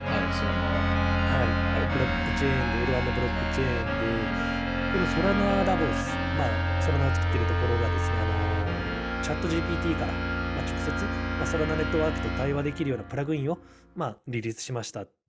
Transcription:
0.05 F1 F2 F3 G#3 C#4 C#5
0.27 D#5
0.49 F5
0.73 F#5
0.95 G#5
1.17 A#5
1.41 G#5
1.64 F5
1.88 D#1 D#2 F#3 A#3 D#4 F#5
2.59 G#5
2.84 F#5
3.10 F5
3.35 D#5
3.60 C5
3.85 F1 F2 F3 A#3 C#4 C#5
4.38 A#4
4.65 C5
4.92 A#4
5.48 C5
5.76 C#5
6.05 F1 F2 F3 C4 D#4 C5
6.35 C#5
6.65 C5
6.96 A#4
7.29 A4
8.65 A#1 F2 F3 A#3 C#4 F4 A#4

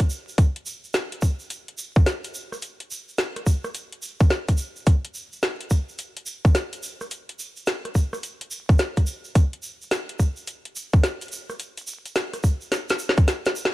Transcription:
0.10 shaker
0.28 shaker
0.38 kick, closed hi-hat, shaker
0.56 closed hi-hat
0.66 shaker
0.84 shaker
0.94 snare, closed hi-hat, shaker
1.12 closed hi-hat
1.22 kick, shaker
1.40 shaker
1.50 closed hi-hat, shaker
1.68 closed hi-hat
1.78 shaker
1.96 kick, shaker
2.06 snare, closed hi-hat, shaker
2.24 closed hi-hat, shaker
2.34 shaker
2.52 cross-stick, shaker
2.62 closed hi-hat, shaker
2.80 closed hi-hat
2.91 shaker
3.08 shaker
3.18 snare, closed hi-hat, shaker
3.36 cross-stick, closed hi-hat
3.46 kick, shaker
3.64 cross-stick, shaker
3.75 closed hi-hat, shaker
3.92 closed hi-hat
4.02 shaker
4.20 kick, shaker
4.30 snare, shaker
4.48 kick, closed hi-hat, shaker
4.57 shaker
4.76 shaker
4.86 kick, closed hi-hat, shaker
5.05 closed hi-hat
5.14 shaker
5.33 shaker
5.42 snare, closed hi-hat, shaker
5.61 closed hi-hat
5.70 kick, shaker
5.89 shaker
5.98 closed hi-hat, shaker
6.17 closed hi-hat
6.26 shaker
6.45 kick, shaker
6.55 snare, closed hi-hat, shaker
6.73 closed hi-hat, shaker
6.83 shaker
7.01 cross-stick, shaker
7.11 closed hi-hat, shaker
7.29 closed hi-hat
7.39 shaker
7.56 shaker
7.66 snare, closed hi-hat, shaker
7.85 cross-stick, closed hi-hat
7.95 kick, shaker
8.13 cross-stick, shaker
8.23 closed hi-hat, shaker
8.41 closed hi-hat
8.51 shaker
8.69 kick, shaker
8.78 snare, closed hi-hat, shaker
8.97 kick, closed hi-hat, shaker
9.07 shaker
9.25 shaker
9.35 kick, closed hi-hat, shaker
9.53 closed hi-hat
9.63 shaker
9.82 shaker
9.91 snare, closed hi-hat, shaker
10.09 closed hi-hat
10.19 kick, shaker
10.36 shaker
10.47 closed hi-hat, shaker
10.65 closed hi-hat
10.76 shaker
10.93 kick, shaker
11.04 snare, closed hi-hat, shaker
11.21 closed hi-hat, shaker
11.28 closed hi-hat, shaker
11.49 cross-stick, shaker
11.60 closed hi-hat, shaker
11.77 closed hi-hat, shaker
11.87 shaker
12.06 closed hi-hat, shaker
12.15 snare, closed hi-hat, shaker
12.33 cross-stick, closed hi-hat, shaker
12.44 kick, shaker
12.61 shaker
12.72 snare, closed hi-hat, shaker
12.89 snare, closed hi-hat, shaker
12.99 shaker
13.09 snare
13.17 kick, closed hi-hat, shaker
13.28 snare, closed hi-hat, shaker
13.45 snare, closed hi-hat, shaker
13.56 shaker
13.65 snare

